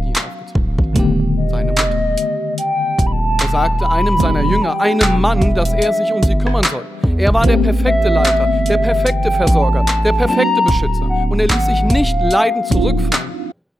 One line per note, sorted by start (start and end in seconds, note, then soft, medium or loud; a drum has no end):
0.00 0.13 D1 loud
0.00 0.49 F#3 medium
0.00 0.50 A#3 medium
0.00 0.51 C4 medium
0.00 0.52 D4 medium
0.00 0.56 F#4 medium
0.00 0.52 F5 loud
0.15 clap loud
0.15 closed hi-hat medium
0.55 0.78 D1 loud
0.55 kick loud
0.78 0.95 G#1 loud
0.78 kick loud
0.93 1.62 D#1 loud
0.93 0.96 D3 medium
0.93 4.15 A3 medium
0.93 4.16 B3 medium
0.93 kick loud
0.93 closed hi-hat medium
0.97 4.17 D3 medium
0.97 4.18 D#3 medium
0.97 4.18 G4 medium
1.37 2.54 D#5 loud
1.60 1.91 F1 medium
1.77 clap loud
1.77 closed hi-hat medium
1.89 2.16 D#1 loud
2.17 closed hi-hat medium
2.58 3.08 G5 loud
2.58 closed hi-hat medium
2.99 4.16 D#1 loud
2.99 kick loud
2.99 closed hi-hat medium
3.06 3.14 B5 medium
3.12 3.81 A5 loud
3.39 clap loud
3.39 closed hi-hat medium
3.80 4.63 B5 loud
4.17 4.59 E1 loud
4.17 7.39 E3 medium
4.17 7.39 G3 medium
4.17 7.40 B3 medium
4.17 kick loud
4.17 closed hi-hat medium
4.22 7.41 D4 medium
4.22 7.42 G4 medium
4.61 5.01 G5 loud
4.85 cross-stick medium
5.01 5.40 E1 loud
5.01 5.16 G5 loud
5.01 clap loud
5.01 closed hi-hat medium
5.36 5.44 F5 medium
5.41 5.80 E1 loud
5.41 7.04 E5 loud
5.41 kick loud
5.41 closed hi-hat soft
5.65 closed hi-hat medium
5.82 closed hi-hat medium
6.23 6.61 G1 loud
6.23 kick loud
6.23 closed hi-hat medium
6.47 cross-stick medium
6.63 clap loud
6.63 closed hi-hat medium
7.04 7.26 E2 loud
7.04 kick loud
7.27 7.43 E1 loud
7.27 kick loud
7.41 8.51 A1 loud
7.41 10.22 E3 medium
7.41 10.23 A3 medium
7.41 10.24 B3 medium
7.41 kick loud
7.41 closed hi-hat medium
7.46 10.25 C4 medium
7.46 10.26 G4 medium
7.87 9.03 E5 loud
8.25 clap loud
8.25 closed hi-hat medium
8.49 9.43 G1 loud
8.66 closed hi-hat medium
9.06 9.63 G5 loud
9.06 closed hi-hat medium
9.47 10.25 A1 loud
9.47 kick loud
9.47 closed hi-hat medium
9.62 10.28 A5 loud
9.87 clap loud
9.87 closed hi-hat medium
10.25 12.66 F#3 medium
10.25 12.66 A#3 medium
10.25 12.67 C4 medium
10.25 11.05 A#5 loud
10.30 12.68 D4 medium
10.30 10.37 F4 medium
10.38 12.72 F#4 medium
10.68 11.46 D1 loud
10.68 kick loud
10.68 closed hi-hat medium
11.09 11.23 F#5 medium
11.49 11.89 G#1 loud
11.49 11.92 F#5 loud
11.49 clap loud
11.49 closed hi-hat medium
11.90 12.29 D1 loud
11.90 13.52 F5 loud
11.90 kick medium
11.90 closed hi-hat medium
12.31 closed hi-hat medium
12.70 13.10 D1 loud
12.70 13.52 F3 medium
12.70 13.52 A#3 soft
12.70 13.52 C4 medium
12.70 13.52 D4 soft
12.70 12.80 D#4 soft
12.70 kick loud
12.70 closed hi-hat medium
12.80 13.52 F4 medium
13.12 clap loud
13.12 closed hi-hat medium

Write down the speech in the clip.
die ihn aufgezogen hatte, seine Mutter. Er sagte einem seiner Jünger, einem Mann, dass er sich um sie kümmern soll. Er war der perfekte Leiter, der perfekte Versorger, der perfekte Beschützer. Und er ließ sich nicht leiden zurückfallen,